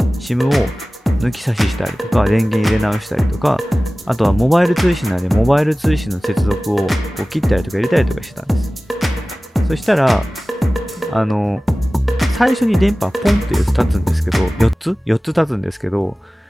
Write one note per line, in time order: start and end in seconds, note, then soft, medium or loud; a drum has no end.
0.00 kick loud
0.00 shaker medium
0.14 shaker medium
0.27 shaker loud
0.40 cross-stick medium
0.40 shaker medium
0.53 kick medium
0.53 clap loud
0.53 shaker medium
0.67 shaker medium
0.80 shaker medium
0.93 shaker medium
1.06 kick loud
1.06 shaker medium
1.20 shaker soft
1.33 shaker medium
1.47 shaker medium
1.59 kick loud
1.59 clap loud
1.59 shaker medium
1.73 shaker medium
1.86 shaker medium
2.00 cross-stick medium
2.00 shaker medium
2.12 kick loud
2.12 shaker medium
2.26 cross-stick medium
2.26 shaker medium
2.39 shaker loud
2.53 cross-stick medium
2.53 shaker medium
2.65 kick medium
2.65 clap medium
2.65 shaker medium
2.80 shaker medium
2.92 shaker medium
3.06 shaker medium
3.19 kick loud
3.19 shaker medium
3.33 shaker soft
3.45 shaker medium
3.59 cross-stick medium
3.59 shaker medium
3.72 kick loud
3.72 shaker medium
3.86 shaker medium
3.98 shaker medium
4.12 shaker medium
4.25 kick loud
4.25 shaker medium
4.39 shaker medium
4.52 shaker medium
4.65 cross-stick medium
4.65 shaker medium
4.78 kick medium
4.78 clap medium
4.78 shaker medium
4.92 shaker medium
5.04 shaker medium
5.18 shaker medium
5.31 kick loud
5.31 shaker medium
5.45 shaker soft
5.57 shaker medium
5.71 shaker medium
5.84 kick loud
5.84 shaker medium
5.98 shaker medium
6.11 shaker medium
6.24 cross-stick medium
6.24 shaker medium
6.37 kick loud
6.37 shaker medium
6.51 cross-stick medium
6.51 shaker medium
6.64 shaker medium
6.78 cross-stick medium
6.78 shaker medium
6.90 kick medium
6.90 clap loud
6.90 shaker medium
7.04 shaker medium
7.17 shaker medium
7.30 shaker medium
7.43 kick loud
7.43 shaker medium
7.57 shaker soft
7.70 shaker medium
7.84 cross-stick medium
7.84 shaker medium
7.96 kick loud
7.96 shaker medium
8.10 shaker medium
8.23 shaker medium
8.37 shaker medium
8.50 kick loud
8.50 shaker medium
8.63 shaker medium
8.76 shaker loud
8.90 cross-stick medium
8.90 shaker medium
9.03 kick medium
9.03 clap loud
9.03 shaker medium
9.17 shaker medium
9.29 shaker medium
9.43 shaker medium
9.56 kick loud
9.56 shaker medium
9.70 shaker soft
9.82 open hi-hat soft
9.82 shaker medium
9.96 shaker medium
10.09 kick loud
10.09 clap loud
10.09 shaker medium
10.23 shaker medium
10.36 open hi-hat medium
10.36 shaker medium
10.49 cross-stick medium
10.49 shaker medium
10.62 kick loud
10.62 shaker medium
10.76 cross-stick medium
10.76 shaker medium
10.88 open hi-hat medium
10.88 shaker loud
11.02 cross-stick medium
11.02 shaker medium
11.68 11.91 C2 loud
11.68 kick loud
11.68 shaker medium
11.82 shaker soft
11.94 12.40 C2 loud
11.94 shaker medium
12.08 cross-stick loud
12.08 shaker medium
12.21 kick loud
12.21 clap loud
12.21 shaker medium
12.35 shaker medium
12.47 cross-stick loud
12.47 shaker medium
12.61 shaker medium
12.74 kick loud
12.74 shaker medium
12.88 shaker medium
13.01 shaker loud
13.15 cross-stick loud
13.15 shaker medium
13.27 13.50 A#1 loud
13.27 kick loud
13.27 clap loud
13.27 shaker medium
13.41 shaker medium
13.54 13.66 C2 loud
13.54 open hi-hat medium
13.54 shaker medium
13.67 13.79 C2 medium
13.67 shaker medium
13.80 14.03 D#2 loud
13.80 kick loud
13.80 shaker medium
13.94 shaker soft
14.07 14.53 D#2 loud
14.07 shaker medium
14.21 shaker medium
14.33 kick loud
14.33 clap loud
14.33 shaker medium
14.47 shaker medium
14.60 14.73 C#2 loud
14.60 shaker medium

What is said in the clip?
?SIM を 抜き差ししたりとか、電源入れ直したりとか、あとはモバイル通信なんで、モバイル通信の接続をこう切ったりとか入れたりとかしてたんです。そしたら、あの、最初に電波ポンと4つ立つんですけど、4つ ?4 つ立つんですけど、